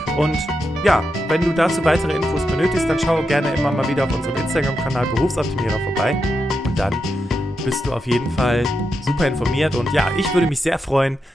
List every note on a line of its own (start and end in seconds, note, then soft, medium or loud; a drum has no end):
0.06 0.38 D2 medium
0.06 0.25 B3 soft
0.06 0.25 D4 medium
0.06 0.24 A4 medium
0.06 0.17 F#5 medium
0.06 cross-stick medium
0.06 closed hi-hat soft
0.06 low conga soft
0.06 low agogo medium
0.06 shekere medium
0.22 0.30 F#5 medium
0.22 shekere soft
0.33 0.43 F#5 medium
0.33 kick medium
0.33 high conga medium
0.33 shekere medium
0.49 0.78 D#2 medium
0.49 0.56 F#5 medium
0.49 cross-stick medium
0.49 low agogo medium
0.60 0.79 B3 soft
0.60 0.79 D4 soft
0.60 0.78 A4 soft
0.60 closed hi-hat soft
0.60 low conga medium
0.60 shekere medium
0.76 0.84 D5 medium
0.87 1.08 E2 medium
0.87 1.05 B3 medium
0.87 1.06 D4 medium
0.87 0.97 E4 medium
0.87 1.06 G4 medium
0.87 kick medium
0.87 cross-stick medium
0.87 low agogo medium
0.87 shekere medium
1.02 1.10 D5 medium
1.14 1.33 D4 soft
1.14 1.32 G4 medium
1.14 1.24 E5 medium
1.14 closed hi-hat soft
1.14 high conga medium
1.14 shekere medium
1.29 1.37 E5 medium
1.29 cross-stick medium
1.29 low agogo medium
1.42 1.73 E3 medium
1.42 1.87 E4 medium
1.42 1.51 E5 medium
1.42 kick medium
1.42 shekere medium
1.56 high conga medium
1.68 1.87 D4 soft
1.68 1.86 G4 soft
1.68 1.78 E5 medium
1.68 cross-stick medium
1.68 closed hi-hat medium
1.68 low agogo medium
1.68 shekere medium
1.83 2.12 E2 medium
1.83 2.39 G4 medium
1.83 1.91 E5 medium
1.83 shekere soft
1.95 2.04 E4 medium
1.95 kick medium
1.95 high conga medium
1.95 shekere medium
2.10 2.18 D5 medium
2.21 2.53 E2 medium
2.21 2.40 D4 soft
2.21 2.39 G4 soft
2.21 2.32 E5 medium
2.21 cross-stick medium
2.21 closed hi-hat soft
2.21 low conga soft
2.21 low agogo medium
2.21 shekere medium
2.36 2.76 F#4 medium
2.36 2.44 E5 medium
2.36 kick medium
2.36 shekere soft
2.48 2.58 E5 medium
2.48 kick medium
2.48 high conga medium
2.48 shekere medium
2.63 2.93 A#1 medium
2.63 2.71 E5 medium
2.63 cross-stick medium
2.63 low agogo medium
2.75 2.94 D4 soft
2.75 3.26 E4 loud
2.75 2.93 G4 soft
2.75 closed hi-hat soft
2.75 low conga medium
2.75 shekere medium
2.90 2.98 D5 medium
3.01 3.23 A1 medium
3.01 3.20 E3 medium
3.01 3.11 E4 medium
3.01 3.21 E4 medium
3.01 muted nylon-string guitar stroke medium
3.01 kick medium
3.01 cross-stick medium
3.01 low agogo medium
3.01 shekere medium
3.16 3.24 C5 medium
3.28 3.54 E4 medium
3.28 3.47 E4 medium
3.28 3.38 E5 medium
3.28 closed hi-hat soft
3.28 high conga medium
3.28 shekere medium
3.33 3.48 C4 soft
3.43 3.51 E5 medium
3.43 cross-stick medium
3.43 low agogo medium
3.43 shekere soft
3.55 3.88 A2 medium
3.55 3.87 D4 medium
3.55 3.65 E5 medium
3.55 kick medium
3.55 shekere medium
3.72 high conga medium
3.83 4.65 C4 medium
3.83 4.02 C4 soft
3.83 4.00 E4 soft
3.83 3.92 E5 medium
3.83 cross-stick medium
3.83 closed hi-hat soft
3.83 low conga medium
3.83 low agogo medium
3.83 shekere medium
3.98 4.27 A1 medium
3.98 4.06 E5 medium
3.98 shekere soft
4.09 4.19 E4 medium
4.09 kick medium
4.09 high conga medium
4.09 shekere medium
4.24 4.32 C5 medium
4.35 4.68 A1 medium
4.35 4.54 E4 soft
4.35 4.45 E5 medium
4.35 cross-stick medium
4.35 closed hi-hat soft
4.35 low conga soft
4.35 low agogo medium
4.35 shekere medium
4.39 4.55 C4 soft
4.50 4.58 E5 medium
4.50 shekere soft
4.63 4.72 E5 medium
4.63 kick medium
4.63 high conga medium
4.63 shekere medium
4.77 5.07 A1 medium
4.77 4.85 E5 medium
4.77 cross-stick medium
4.77 high conga soft
4.77 low agogo medium
4.90 5.09 C4 soft
4.90 5.07 E4 medium
4.90 closed hi-hat soft
4.90 low conga soft
4.90 shekere loud
5.03 5.11 C5 medium
5.03 low conga medium
5.03 shekere soft
5.16 5.89 G1 medium
5.16 5.34 B3 medium
5.16 5.34 D4 medium
5.16 5.35 G4 medium
5.16 kick medium
5.16 cross-stick medium
5.16 low agogo medium
5.16 shekere medium
5.42 5.62 D4 medium
5.42 5.61 G4 medium
5.42 closed hi-hat soft
5.42 low conga medium
5.42 shekere medium
5.58 cross-stick medium
5.58 low agogo medium
5.69 5.95 G4 medium
5.69 kick medium
5.69 shekere medium
5.96 6.22 F#4 medium
5.96 6.15 G4 soft
5.96 cross-stick medium
5.96 closed hi-hat medium
5.96 low conga medium
5.96 low agogo medium
5.96 shekere medium
6.00 6.16 D4 soft
6.13 6.22 B1 medium
6.13 high conga medium
6.23 6.55 C2 medium
6.23 6.41 E3 medium
6.23 6.41 C4 medium
6.23 6.42 E4 loud
6.23 6.50 G4 medium
6.23 6.42 G4 medium
6.23 kick medium
6.23 high conga medium
6.23 low conga medium
6.23 shekere medium
6.50 6.69 C4 soft
6.50 6.69 E4 soft
6.50 6.68 G4 medium
6.50 cross-stick medium
6.50 closed hi-hat soft
6.50 low agogo medium
6.50 shekere medium
6.65 6.95 E2 medium
6.65 kick medium
6.65 high conga medium
6.76 kick medium
6.76 shekere loud
6.92 cross-stick medium
6.92 low agogo medium
7.03 7.25 G2 loud
7.03 7.23 C4 soft
7.03 7.22 E4 soft
7.03 7.21 G4 medium
7.03 closed hi-hat soft
7.03 low conga medium
7.03 shekere medium
7.30 7.51 G1 loud
7.30 7.49 B3 medium
7.30 7.49 D4 medium
7.30 7.49 G4 medium
7.30 kick medium
7.30 cross-stick medium
7.30 low agogo medium
7.30 shekere medium
7.58 7.77 D4 medium
7.58 7.76 G4 medium
7.58 closed hi-hat soft
7.58 low conga medium
7.58 shekere medium
7.72 cross-stick medium
7.72 low agogo medium
7.84 kick medium
7.84 shekere loud
8.11 8.30 D4 soft
8.11 8.29 G4 medium
8.11 cross-stick medium
8.11 closed hi-hat medium
8.11 low conga medium
8.11 low agogo medium
8.11 shekere medium
8.26 8.36 E2 medium
8.26 high conga medium
8.38 8.67 D2 loud
8.38 8.56 A3 medium
8.38 8.56 D4 medium
8.38 8.56 F#4 loud
8.38 kick medium
8.38 high conga medium
8.38 low conga medium
8.38 shekere medium
8.64 8.86 A1 loud
8.64 8.83 D4 soft
8.64 8.82 F#4 medium
8.64 cross-stick medium
8.64 closed hi-hat soft
8.64 low agogo medium
8.64 shekere medium
8.79 high conga medium
8.92 kick medium
8.92 shekere medium
9.07 9.16 D3 medium
9.07 cross-stick medium
9.07 low agogo medium
9.18 9.37 D4 soft
9.18 9.36 F#4 medium
9.18 closed hi-hat soft
9.18 low conga medium
9.18 shekere medium
9.34 9.47 D2 medium
9.45 10.17 G1 medium
9.45 9.62 B3 medium
9.45 9.63 D4 medium
9.45 9.63 G4 medium
9.45 kick medium
9.45 cross-stick medium
9.45 low agogo medium
9.45 shekere medium
9.72 9.91 D4 medium
9.72 closed hi-hat soft
9.72 low conga medium
9.72 shekere medium
9.86 cross-stick medium
9.86 low agogo medium
9.99 10.25 G4 loud
9.99 kick medium
9.99 shekere medium
10.25 10.44 D4 soft
10.25 10.49 F#4 medium
10.25 10.43 G4 medium
10.25 cross-stick medium
10.25 closed hi-hat medium
10.25 low conga medium
10.25 low agogo medium
10.25 shekere medium
10.41 10.49 B1 medium
10.41 high conga medium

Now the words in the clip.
Und ja, wenn du dazu weitere Infos benötigst, dann schau gerne immer mal wieder auf unserem Instagram-Kanal Berufsoptimierer vorbei. Und dann bist du auf jeden Fall super informiert und ja, ich würde mich sehr freuen,